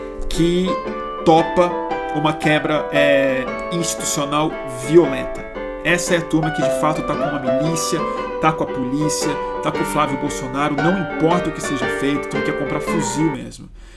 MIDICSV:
0, 0, Header, 1, 4, 480
1, 0, Start_track
1, 0, Key_signature, 1, "major"
1, 0, Tempo, 521739
1, 1264, Time_signature, 4, 2, 24, 8
1, 8953, Key_signature, -2, "minor"
1, 12279, End_track
2, 0, Start_track
2, 0, Title_t, "Resonator guitar played with a steel bar"
2, 0, Program_c, 0, 25
2, 0, Note_on_c, 0, 74, 71
2, 102, Note_off_c, 0, 74, 0
2, 624, Note_on_c, 0, 72, 74
2, 796, Note_off_c, 0, 72, 0
2, 801, Note_on_c, 0, 74, 74
2, 1281, Note_on_c, 0, 81, 90
2, 1287, Note_off_c, 0, 74, 0
2, 1750, Note_off_c, 0, 81, 0
2, 1754, Note_on_c, 0, 79, 84
2, 2238, Note_off_c, 0, 79, 0
2, 2241, Note_on_c, 0, 79, 82
2, 2342, Note_off_c, 0, 79, 0
2, 2342, Note_on_c, 0, 78, 82
2, 2713, Note_off_c, 0, 78, 0
2, 2716, Note_on_c, 0, 76, 76
2, 3026, Note_off_c, 0, 76, 0
2, 3027, Note_on_c, 0, 74, 74
2, 3194, Note_off_c, 0, 74, 0
2, 3197, Note_on_c, 0, 73, 77
2, 4598, Note_off_c, 0, 73, 0
2, 5913, Note_on_c, 0, 78, 78
2, 6085, Note_off_c, 0, 78, 0
2, 6088, Note_on_c, 0, 76, 86
2, 6393, Note_off_c, 0, 76, 0
2, 6397, Note_on_c, 0, 74, 89
2, 6567, Note_off_c, 0, 74, 0
2, 6567, Note_on_c, 0, 78, 85
2, 6869, Note_off_c, 0, 78, 0
2, 6873, Note_on_c, 0, 76, 80
2, 7045, Note_on_c, 0, 74, 95
2, 7046, Note_off_c, 0, 76, 0
2, 7323, Note_off_c, 0, 74, 0
2, 7348, Note_on_c, 0, 72, 82
2, 7507, Note_off_c, 0, 72, 0
2, 7518, Note_on_c, 0, 72, 71
2, 7619, Note_off_c, 0, 72, 0
2, 7619, Note_on_c, 0, 71, 71
2, 8468, Note_off_c, 0, 71, 0
2, 8479, Note_on_c, 0, 71, 81
2, 8488, Note_on_c, 0, 62, 59
2, 8927, Note_off_c, 0, 62, 0
2, 8964, Note_off_c, 0, 71, 0
2, 8967, Note_on_c, 0, 70, 95
2, 8975, Note_on_c, 0, 62, 69
2, 9885, Note_off_c, 0, 62, 0
2, 9915, Note_off_c, 0, 70, 0
2, 9919, Note_on_c, 0, 79, 106
2, 9927, Note_on_c, 0, 70, 86
2, 10278, Note_off_c, 0, 79, 0
2, 10278, Note_on_c, 0, 78, 106
2, 10364, Note_off_c, 0, 70, 0
2, 10402, Note_on_c, 0, 75, 91
2, 10407, Note_off_c, 0, 78, 0
2, 10412, Note_on_c, 0, 67, 66
2, 10684, Note_off_c, 0, 67, 0
2, 10701, Note_off_c, 0, 75, 0
2, 10705, Note_on_c, 0, 74, 82
2, 10715, Note_on_c, 0, 66, 72
2, 10862, Note_off_c, 0, 74, 0
2, 10867, Note_off_c, 0, 66, 0
2, 10873, Note_on_c, 0, 74, 104
2, 10886, Note_on_c, 0, 67, 69
2, 11322, Note_off_c, 0, 67, 0
2, 11358, Note_off_c, 0, 74, 0
2, 11361, Note_on_c, 0, 72, 88
2, 11366, Note_on_c, 0, 67, 67
2, 11801, Note_off_c, 0, 67, 0
2, 11836, Note_off_c, 0, 72, 0
2, 11839, Note_on_c, 0, 70, 90
2, 11848, Note_on_c, 0, 62, 71
2, 12279, Note_off_c, 0, 62, 0
2, 12279, Note_off_c, 0, 70, 0
2, 12279, End_track
3, 0, Start_track
3, 0, Title_t, "Ukulele"
3, 0, Program_c, 1, 24
3, 0, Note_on_c, 1, 62, 68
3, 0, Note_on_c, 1, 67, 63
3, 0, Note_on_c, 1, 69, 62
3, 0, Note_on_c, 1, 72, 69
3, 286, Note_off_c, 1, 69, 0
3, 297, Note_on_c, 1, 69, 52
3, 304, Note_off_c, 1, 62, 0
3, 305, Note_off_c, 1, 67, 0
3, 306, Note_off_c, 1, 72, 0
3, 308, Note_on_c, 1, 62, 55
3, 313, Note_on_c, 1, 66, 60
3, 317, Note_on_c, 1, 72, 61
3, 597, Note_off_c, 1, 72, 0
3, 605, Note_off_c, 1, 69, 0
3, 608, Note_off_c, 1, 66, 0
3, 608, Note_on_c, 1, 72, 48
3, 611, Note_off_c, 1, 62, 0
3, 619, Note_on_c, 1, 66, 41
3, 628, Note_on_c, 1, 62, 39
3, 772, Note_off_c, 1, 62, 0
3, 773, Note_off_c, 1, 66, 0
3, 776, Note_on_c, 1, 69, 58
3, 781, Note_off_c, 1, 72, 0
3, 783, Note_on_c, 1, 62, 62
3, 784, Note_on_c, 1, 66, 64
3, 792, Note_on_c, 1, 72, 62
3, 1074, Note_off_c, 1, 72, 0
3, 1083, Note_off_c, 1, 66, 0
3, 1085, Note_off_c, 1, 69, 0
3, 1085, Note_on_c, 1, 72, 37
3, 1089, Note_off_c, 1, 62, 0
3, 1094, Note_on_c, 1, 66, 35
3, 1103, Note_on_c, 1, 62, 28
3, 1247, Note_off_c, 1, 62, 0
3, 1251, Note_on_c, 1, 67, 56
3, 1257, Note_off_c, 1, 66, 0
3, 1258, Note_on_c, 1, 62, 61
3, 1260, Note_on_c, 1, 64, 55
3, 1262, Note_off_c, 1, 72, 0
3, 1266, Note_on_c, 1, 71, 69
3, 1553, Note_off_c, 1, 71, 0
3, 1562, Note_off_c, 1, 64, 0
3, 1563, Note_off_c, 1, 67, 0
3, 1564, Note_on_c, 1, 71, 50
3, 1566, Note_off_c, 1, 62, 0
3, 1573, Note_on_c, 1, 64, 41
3, 1582, Note_on_c, 1, 62, 41
3, 1738, Note_off_c, 1, 62, 0
3, 1742, Note_off_c, 1, 64, 0
3, 1742, Note_off_c, 1, 71, 0
3, 1742, Note_on_c, 1, 67, 66
3, 1749, Note_on_c, 1, 62, 58
3, 1754, Note_on_c, 1, 64, 58
3, 1755, Note_on_c, 1, 71, 60
3, 2214, Note_off_c, 1, 62, 0
3, 2216, Note_off_c, 1, 67, 0
3, 2220, Note_on_c, 1, 67, 51
3, 2224, Note_off_c, 1, 71, 0
3, 2225, Note_on_c, 1, 62, 50
3, 2230, Note_off_c, 1, 64, 0
3, 2234, Note_on_c, 1, 64, 55
3, 2235, Note_on_c, 1, 71, 57
3, 2517, Note_off_c, 1, 71, 0
3, 2527, Note_off_c, 1, 64, 0
3, 2528, Note_off_c, 1, 67, 0
3, 2528, Note_on_c, 1, 71, 43
3, 2531, Note_off_c, 1, 62, 0
3, 2538, Note_on_c, 1, 64, 40
3, 2545, Note_on_c, 1, 62, 44
3, 2690, Note_off_c, 1, 62, 0
3, 2697, Note_off_c, 1, 64, 0
3, 2698, Note_on_c, 1, 67, 63
3, 2701, Note_off_c, 1, 71, 0
3, 2701, Note_on_c, 1, 62, 66
3, 2708, Note_on_c, 1, 64, 71
3, 2712, Note_on_c, 1, 71, 74
3, 2991, Note_off_c, 1, 71, 0
3, 3001, Note_off_c, 1, 64, 0
3, 3002, Note_on_c, 1, 71, 38
3, 3005, Note_off_c, 1, 62, 0
3, 3008, Note_off_c, 1, 67, 0
3, 3012, Note_on_c, 1, 64, 37
3, 3016, Note_on_c, 1, 62, 28
3, 3172, Note_off_c, 1, 64, 0
3, 3177, Note_on_c, 1, 67, 60
3, 3178, Note_off_c, 1, 62, 0
3, 3181, Note_on_c, 1, 61, 62
3, 3182, Note_off_c, 1, 71, 0
3, 3183, Note_on_c, 1, 64, 66
3, 3190, Note_on_c, 1, 69, 65
3, 3475, Note_off_c, 1, 69, 0
3, 3484, Note_off_c, 1, 64, 0
3, 3486, Note_on_c, 1, 69, 47
3, 3487, Note_off_c, 1, 67, 0
3, 3490, Note_off_c, 1, 61, 0
3, 3495, Note_on_c, 1, 64, 47
3, 3506, Note_on_c, 1, 61, 41
3, 3655, Note_off_c, 1, 61, 0
3, 3659, Note_off_c, 1, 64, 0
3, 3660, Note_on_c, 1, 67, 60
3, 3665, Note_off_c, 1, 69, 0
3, 3666, Note_on_c, 1, 61, 62
3, 3670, Note_on_c, 1, 64, 70
3, 3675, Note_on_c, 1, 69, 71
3, 4133, Note_off_c, 1, 67, 0
3, 4135, Note_off_c, 1, 61, 0
3, 4137, Note_on_c, 1, 67, 60
3, 4143, Note_off_c, 1, 64, 0
3, 4146, Note_on_c, 1, 61, 59
3, 4154, Note_on_c, 1, 64, 57
3, 4157, Note_off_c, 1, 69, 0
3, 4161, Note_on_c, 1, 69, 59
3, 4432, Note_off_c, 1, 69, 0
3, 4443, Note_on_c, 1, 69, 58
3, 4444, Note_off_c, 1, 64, 0
3, 4448, Note_off_c, 1, 67, 0
3, 4453, Note_off_c, 1, 61, 0
3, 4455, Note_on_c, 1, 64, 50
3, 4464, Note_on_c, 1, 61, 45
3, 4618, Note_off_c, 1, 61, 0
3, 4623, Note_off_c, 1, 64, 0
3, 4623, Note_on_c, 1, 67, 66
3, 4624, Note_off_c, 1, 69, 0
3, 4629, Note_on_c, 1, 61, 72
3, 4634, Note_on_c, 1, 64, 86
3, 4638, Note_on_c, 1, 69, 86
3, 4914, Note_off_c, 1, 69, 0
3, 4925, Note_on_c, 1, 69, 37
3, 4926, Note_off_c, 1, 64, 0
3, 4932, Note_off_c, 1, 67, 0
3, 4935, Note_off_c, 1, 61, 0
3, 4937, Note_on_c, 1, 64, 41
3, 4947, Note_on_c, 1, 61, 38
3, 5093, Note_off_c, 1, 69, 0
3, 5101, Note_off_c, 1, 61, 0
3, 5104, Note_on_c, 1, 69, 70
3, 5105, Note_on_c, 1, 62, 67
3, 5107, Note_off_c, 1, 64, 0
3, 5111, Note_on_c, 1, 67, 63
3, 5114, Note_on_c, 1, 72, 71
3, 5403, Note_off_c, 1, 72, 0
3, 5412, Note_off_c, 1, 67, 0
3, 5413, Note_off_c, 1, 62, 0
3, 5413, Note_off_c, 1, 69, 0
3, 5414, Note_on_c, 1, 72, 62
3, 5423, Note_on_c, 1, 67, 51
3, 5431, Note_on_c, 1, 62, 40
3, 5574, Note_off_c, 1, 62, 0
3, 5578, Note_off_c, 1, 67, 0
3, 5580, Note_on_c, 1, 69, 67
3, 5581, Note_off_c, 1, 72, 0
3, 5585, Note_on_c, 1, 62, 76
3, 5589, Note_on_c, 1, 67, 80
3, 5592, Note_on_c, 1, 72, 78
3, 6059, Note_off_c, 1, 69, 0
3, 6070, Note_on_c, 1, 69, 50
3, 6071, Note_off_c, 1, 67, 0
3, 6072, Note_off_c, 1, 72, 0
3, 6073, Note_off_c, 1, 62, 0
3, 6077, Note_on_c, 1, 62, 52
3, 6079, Note_on_c, 1, 66, 54
3, 6087, Note_on_c, 1, 72, 58
3, 6356, Note_off_c, 1, 72, 0
3, 6366, Note_off_c, 1, 66, 0
3, 6367, Note_on_c, 1, 72, 49
3, 6371, Note_off_c, 1, 62, 0
3, 6376, Note_off_c, 1, 69, 0
3, 6378, Note_on_c, 1, 66, 44
3, 6382, Note_on_c, 1, 62, 41
3, 6543, Note_off_c, 1, 62, 0
3, 6544, Note_off_c, 1, 66, 0
3, 6545, Note_on_c, 1, 69, 66
3, 6547, Note_off_c, 1, 72, 0
3, 6554, Note_on_c, 1, 62, 75
3, 6555, Note_on_c, 1, 66, 63
3, 6559, Note_on_c, 1, 72, 71
3, 6836, Note_off_c, 1, 72, 0
3, 6844, Note_off_c, 1, 66, 0
3, 6847, Note_on_c, 1, 72, 39
3, 6854, Note_off_c, 1, 69, 0
3, 6855, Note_on_c, 1, 66, 33
3, 6856, Note_off_c, 1, 62, 0
3, 6867, Note_on_c, 1, 62, 34
3, 7014, Note_off_c, 1, 62, 0
3, 7020, Note_off_c, 1, 66, 0
3, 7021, Note_on_c, 1, 67, 60
3, 7025, Note_on_c, 1, 62, 58
3, 7028, Note_off_c, 1, 72, 0
3, 7031, Note_on_c, 1, 66, 73
3, 7034, Note_on_c, 1, 71, 70
3, 7322, Note_off_c, 1, 71, 0
3, 7331, Note_off_c, 1, 66, 0
3, 7332, Note_off_c, 1, 67, 0
3, 7333, Note_on_c, 1, 71, 48
3, 7334, Note_off_c, 1, 62, 0
3, 7342, Note_on_c, 1, 66, 42
3, 7352, Note_on_c, 1, 62, 47
3, 7496, Note_off_c, 1, 62, 0
3, 7502, Note_off_c, 1, 66, 0
3, 7505, Note_on_c, 1, 67, 65
3, 7506, Note_off_c, 1, 71, 0
3, 7507, Note_on_c, 1, 62, 73
3, 7513, Note_on_c, 1, 66, 69
3, 7517, Note_on_c, 1, 71, 67
3, 7971, Note_off_c, 1, 67, 0
3, 7975, Note_on_c, 1, 67, 55
3, 7977, Note_off_c, 1, 66, 0
3, 7981, Note_off_c, 1, 62, 0
3, 7983, Note_off_c, 1, 71, 0
3, 7985, Note_on_c, 1, 62, 59
3, 7988, Note_on_c, 1, 66, 54
3, 7994, Note_on_c, 1, 71, 61
3, 8277, Note_off_c, 1, 71, 0
3, 8286, Note_off_c, 1, 66, 0
3, 8288, Note_on_c, 1, 71, 62
3, 8289, Note_off_c, 1, 67, 0
3, 8294, Note_off_c, 1, 62, 0
3, 8297, Note_on_c, 1, 66, 44
3, 8308, Note_on_c, 1, 62, 50
3, 8463, Note_off_c, 1, 62, 0
3, 8468, Note_off_c, 1, 66, 0
3, 8468, Note_off_c, 1, 71, 0
3, 8471, Note_on_c, 1, 67, 78
3, 8474, Note_on_c, 1, 62, 64
3, 8479, Note_on_c, 1, 66, 82
3, 8480, Note_on_c, 1, 71, 82
3, 8769, Note_off_c, 1, 71, 0
3, 8777, Note_off_c, 1, 67, 0
3, 8778, Note_off_c, 1, 62, 0
3, 8780, Note_off_c, 1, 66, 0
3, 8780, Note_on_c, 1, 71, 44
3, 8790, Note_on_c, 1, 66, 39
3, 8795, Note_on_c, 1, 62, 35
3, 8948, Note_off_c, 1, 62, 0
3, 8951, Note_on_c, 1, 70, 65
3, 8953, Note_off_c, 1, 71, 0
3, 8958, Note_off_c, 1, 66, 0
3, 8959, Note_on_c, 1, 62, 69
3, 8962, Note_on_c, 1, 67, 64
3, 8963, Note_on_c, 1, 69, 68
3, 9249, Note_off_c, 1, 69, 0
3, 9256, Note_off_c, 1, 70, 0
3, 9258, Note_off_c, 1, 67, 0
3, 9260, Note_off_c, 1, 62, 0
3, 9260, Note_on_c, 1, 69, 56
3, 9269, Note_on_c, 1, 67, 45
3, 9278, Note_on_c, 1, 62, 42
3, 9432, Note_off_c, 1, 62, 0
3, 9433, Note_off_c, 1, 67, 0
3, 9433, Note_off_c, 1, 69, 0
3, 9437, Note_on_c, 1, 70, 59
3, 9444, Note_on_c, 1, 62, 65
3, 9450, Note_on_c, 1, 67, 59
3, 9455, Note_on_c, 1, 69, 58
3, 9728, Note_off_c, 1, 69, 0
3, 9736, Note_off_c, 1, 67, 0
3, 9738, Note_off_c, 1, 70, 0
3, 9739, Note_on_c, 1, 69, 59
3, 9742, Note_off_c, 1, 62, 0
3, 9747, Note_on_c, 1, 67, 58
3, 9754, Note_on_c, 1, 62, 48
3, 10207, Note_off_c, 1, 69, 0
3, 10209, Note_off_c, 1, 67, 0
3, 10211, Note_on_c, 1, 69, 51
3, 10220, Note_on_c, 1, 67, 54
3, 10228, Note_off_c, 1, 62, 0
3, 10232, Note_on_c, 1, 62, 44
3, 10382, Note_off_c, 1, 67, 0
3, 10386, Note_off_c, 1, 62, 0
3, 10386, Note_on_c, 1, 70, 52
3, 10387, Note_off_c, 1, 69, 0
3, 10397, Note_on_c, 1, 62, 56
3, 10400, Note_on_c, 1, 67, 56
3, 10406, Note_on_c, 1, 69, 61
3, 10857, Note_off_c, 1, 70, 0
3, 10864, Note_off_c, 1, 67, 0
3, 10867, Note_off_c, 1, 62, 0
3, 10868, Note_on_c, 1, 70, 72
3, 10870, Note_on_c, 1, 62, 70
3, 10875, Note_on_c, 1, 67, 62
3, 10876, Note_off_c, 1, 69, 0
3, 10879, Note_on_c, 1, 69, 73
3, 11157, Note_off_c, 1, 69, 0
3, 11164, Note_off_c, 1, 67, 0
3, 11168, Note_on_c, 1, 69, 58
3, 11170, Note_off_c, 1, 62, 0
3, 11171, Note_off_c, 1, 70, 0
3, 11175, Note_on_c, 1, 67, 57
3, 11181, Note_on_c, 1, 62, 49
3, 11329, Note_off_c, 1, 67, 0
3, 11333, Note_on_c, 1, 70, 54
3, 11334, Note_off_c, 1, 62, 0
3, 11344, Note_off_c, 1, 69, 0
3, 11346, Note_on_c, 1, 62, 59
3, 11347, Note_on_c, 1, 67, 62
3, 11355, Note_on_c, 1, 69, 55
3, 11635, Note_off_c, 1, 69, 0
3, 11643, Note_off_c, 1, 70, 0
3, 11644, Note_off_c, 1, 67, 0
3, 11646, Note_on_c, 1, 69, 54
3, 11649, Note_off_c, 1, 62, 0
3, 11655, Note_on_c, 1, 67, 49
3, 11664, Note_on_c, 1, 62, 47
3, 12125, Note_off_c, 1, 69, 0
3, 12129, Note_on_c, 1, 69, 56
3, 12130, Note_off_c, 1, 67, 0
3, 12141, Note_on_c, 1, 67, 51
3, 12144, Note_off_c, 1, 62, 0
3, 12148, Note_on_c, 1, 62, 43
3, 12279, Note_off_c, 1, 62, 0
3, 12279, Note_off_c, 1, 67, 0
3, 12279, Note_off_c, 1, 69, 0
3, 12279, End_track
4, 0, Start_track
4, 0, Title_t, "Steel-string acoustic guitar"
4, 0, Program_c, 2, 25
4, 0, Note_on_c, 2, 57, 63
4, 93, Note_off_c, 2, 57, 0
4, 610, Note_on_c, 2, 57, 61
4, 772, Note_off_c, 2, 57, 0
4, 783, Note_on_c, 2, 57, 57
4, 1230, Note_off_c, 2, 57, 0
4, 1264, Note_on_c, 2, 64, 74
4, 1711, Note_off_c, 2, 64, 0
4, 1753, Note_on_c, 2, 64, 65
4, 2196, Note_off_c, 2, 64, 0
4, 2236, Note_on_c, 2, 62, 72
4, 2679, Note_off_c, 2, 62, 0
4, 2704, Note_on_c, 2, 59, 52
4, 2989, Note_off_c, 2, 59, 0
4, 3022, Note_on_c, 2, 59, 64
4, 3181, Note_off_c, 2, 59, 0
4, 3191, Note_on_c, 2, 57, 63
4, 4595, Note_off_c, 2, 57, 0
4, 5907, Note_on_c, 2, 62, 67
4, 6066, Note_off_c, 2, 62, 0
4, 6083, Note_on_c, 2, 60, 83
4, 6362, Note_off_c, 2, 60, 0
4, 6386, Note_on_c, 2, 59, 74
4, 6545, Note_off_c, 2, 59, 0
4, 6554, Note_on_c, 2, 62, 68
4, 6837, Note_off_c, 2, 62, 0
4, 6855, Note_on_c, 2, 60, 73
4, 7019, Note_off_c, 2, 60, 0
4, 7026, Note_on_c, 2, 59, 76
4, 7313, Note_off_c, 2, 59, 0
4, 7338, Note_on_c, 2, 57, 62
4, 7501, Note_off_c, 2, 57, 0
4, 7520, Note_on_c, 2, 56, 52
4, 7621, Note_off_c, 2, 56, 0
4, 7621, Note_on_c, 2, 55, 52
4, 8462, Note_off_c, 2, 55, 0
4, 8473, Note_on_c, 2, 55, 60
4, 8919, Note_off_c, 2, 55, 0
4, 8957, Note_on_c, 2, 55, 77
4, 9876, Note_off_c, 2, 55, 0
4, 9912, Note_on_c, 2, 62, 89
4, 10234, Note_off_c, 2, 62, 0
4, 10234, Note_on_c, 2, 61, 89
4, 10356, Note_off_c, 2, 61, 0
4, 10391, Note_on_c, 2, 58, 66
4, 10673, Note_off_c, 2, 58, 0
4, 10700, Note_on_c, 2, 58, 81
4, 10859, Note_off_c, 2, 58, 0
4, 10877, Note_on_c, 2, 58, 81
4, 11317, Note_off_c, 2, 58, 0
4, 11351, Note_on_c, 2, 57, 71
4, 11793, Note_off_c, 2, 57, 0
4, 11837, Note_on_c, 2, 55, 80
4, 12275, Note_off_c, 2, 55, 0
4, 12279, End_track
0, 0, End_of_file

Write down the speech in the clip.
que topa uma quebra é, institucional violenta. Essa é a turma que de fato está com a milícia, está com a polícia, está com o Flávio Bolsonaro, não importa o que seja feito, turma quer comprar fuzil mesmo.